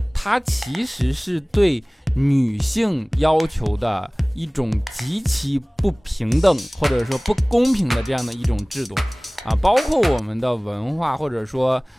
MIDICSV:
0, 0, Header, 1, 2, 480
1, 0, Start_track
1, 0, Tempo, 530973
1, 1875, Time_signature, 4, 2, 24, 8
1, 9216, End_track
2, 0, Start_track
2, 0, Title_t, "Drums"
2, 434, Note_on_c, 9, 36, 93
2, 524, Note_off_c, 9, 36, 0
2, 564, Note_on_c, 9, 26, 77
2, 655, Note_off_c, 9, 26, 0
2, 677, Note_on_c, 9, 26, 55
2, 767, Note_off_c, 9, 26, 0
2, 914, Note_on_c, 9, 36, 101
2, 1004, Note_off_c, 9, 36, 0
2, 1393, Note_on_c, 9, 36, 86
2, 1484, Note_off_c, 9, 36, 0
2, 1873, Note_on_c, 9, 36, 100
2, 1963, Note_off_c, 9, 36, 0
2, 2352, Note_on_c, 9, 36, 92
2, 2443, Note_off_c, 9, 36, 0
2, 2832, Note_on_c, 9, 36, 97
2, 2922, Note_off_c, 9, 36, 0
2, 3075, Note_on_c, 9, 26, 60
2, 3166, Note_off_c, 9, 26, 0
2, 3311, Note_on_c, 9, 36, 87
2, 3401, Note_off_c, 9, 36, 0
2, 3791, Note_on_c, 9, 36, 106
2, 3881, Note_off_c, 9, 36, 0
2, 4271, Note_on_c, 9, 36, 90
2, 4362, Note_off_c, 9, 36, 0
2, 4402, Note_on_c, 9, 26, 76
2, 4492, Note_off_c, 9, 26, 0
2, 4513, Note_on_c, 9, 26, 57
2, 4604, Note_off_c, 9, 26, 0
2, 4753, Note_on_c, 9, 36, 98
2, 4843, Note_off_c, 9, 36, 0
2, 5233, Note_on_c, 9, 36, 90
2, 5324, Note_off_c, 9, 36, 0
2, 5713, Note_on_c, 9, 42, 69
2, 5713, Note_on_c, 9, 49, 102
2, 5714, Note_on_c, 9, 36, 115
2, 5804, Note_off_c, 9, 36, 0
2, 5804, Note_off_c, 9, 42, 0
2, 5804, Note_off_c, 9, 49, 0
2, 5841, Note_on_c, 9, 42, 41
2, 5932, Note_off_c, 9, 42, 0
2, 5951, Note_on_c, 9, 46, 99
2, 6042, Note_off_c, 9, 46, 0
2, 6082, Note_on_c, 9, 42, 44
2, 6172, Note_off_c, 9, 42, 0
2, 6192, Note_on_c, 9, 39, 127
2, 6193, Note_on_c, 9, 42, 72
2, 6194, Note_on_c, 9, 36, 102
2, 6282, Note_off_c, 9, 39, 0
2, 6284, Note_off_c, 9, 36, 0
2, 6284, Note_off_c, 9, 42, 0
2, 6322, Note_on_c, 9, 42, 40
2, 6413, Note_off_c, 9, 42, 0
2, 6433, Note_on_c, 9, 26, 65
2, 6433, Note_on_c, 9, 46, 107
2, 6523, Note_off_c, 9, 26, 0
2, 6523, Note_off_c, 9, 46, 0
2, 6561, Note_on_c, 9, 26, 69
2, 6561, Note_on_c, 9, 42, 42
2, 6651, Note_off_c, 9, 26, 0
2, 6651, Note_off_c, 9, 42, 0
2, 6674, Note_on_c, 9, 36, 121
2, 6675, Note_on_c, 9, 42, 72
2, 6764, Note_off_c, 9, 36, 0
2, 6765, Note_off_c, 9, 42, 0
2, 6802, Note_on_c, 9, 42, 41
2, 6893, Note_off_c, 9, 42, 0
2, 6915, Note_on_c, 9, 46, 107
2, 7005, Note_off_c, 9, 46, 0
2, 7042, Note_on_c, 9, 42, 42
2, 7132, Note_off_c, 9, 42, 0
2, 7151, Note_on_c, 9, 39, 124
2, 7153, Note_on_c, 9, 42, 69
2, 7154, Note_on_c, 9, 36, 102
2, 7242, Note_off_c, 9, 39, 0
2, 7243, Note_off_c, 9, 42, 0
2, 7244, Note_off_c, 9, 36, 0
2, 7281, Note_on_c, 9, 42, 43
2, 7372, Note_off_c, 9, 42, 0
2, 7395, Note_on_c, 9, 46, 102
2, 7485, Note_off_c, 9, 46, 0
2, 7522, Note_on_c, 9, 42, 41
2, 7613, Note_off_c, 9, 42, 0
2, 7633, Note_on_c, 9, 36, 118
2, 7635, Note_on_c, 9, 42, 69
2, 7724, Note_off_c, 9, 36, 0
2, 7726, Note_off_c, 9, 42, 0
2, 7763, Note_on_c, 9, 42, 41
2, 7853, Note_off_c, 9, 42, 0
2, 7877, Note_on_c, 9, 46, 110
2, 7967, Note_off_c, 9, 46, 0
2, 8004, Note_on_c, 9, 42, 44
2, 8094, Note_off_c, 9, 42, 0
2, 8113, Note_on_c, 9, 36, 113
2, 8113, Note_on_c, 9, 39, 127
2, 8115, Note_on_c, 9, 42, 71
2, 8203, Note_off_c, 9, 36, 0
2, 8204, Note_off_c, 9, 39, 0
2, 8205, Note_off_c, 9, 42, 0
2, 8242, Note_on_c, 9, 42, 41
2, 8332, Note_off_c, 9, 42, 0
2, 8354, Note_on_c, 9, 46, 105
2, 8445, Note_off_c, 9, 46, 0
2, 8483, Note_on_c, 9, 26, 65
2, 8483, Note_on_c, 9, 42, 42
2, 8573, Note_off_c, 9, 26, 0
2, 8573, Note_off_c, 9, 42, 0
2, 8593, Note_on_c, 9, 36, 121
2, 8593, Note_on_c, 9, 42, 65
2, 8684, Note_off_c, 9, 36, 0
2, 8684, Note_off_c, 9, 42, 0
2, 8724, Note_on_c, 9, 42, 37
2, 8814, Note_off_c, 9, 42, 0
2, 8834, Note_on_c, 9, 39, 68
2, 8835, Note_on_c, 9, 46, 116
2, 8924, Note_off_c, 9, 39, 0
2, 8926, Note_off_c, 9, 46, 0
2, 8965, Note_on_c, 9, 42, 40
2, 9056, Note_off_c, 9, 42, 0
2, 9074, Note_on_c, 9, 36, 110
2, 9076, Note_on_c, 9, 39, 127
2, 9077, Note_on_c, 9, 42, 65
2, 9164, Note_off_c, 9, 36, 0
2, 9166, Note_off_c, 9, 39, 0
2, 9168, Note_off_c, 9, 42, 0
2, 9216, End_track
0, 0, End_of_file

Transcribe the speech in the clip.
它其实是对女性要求的一种极其不平等或者说不公平的这样的一种制度。啊，包括我们的文化，或者说，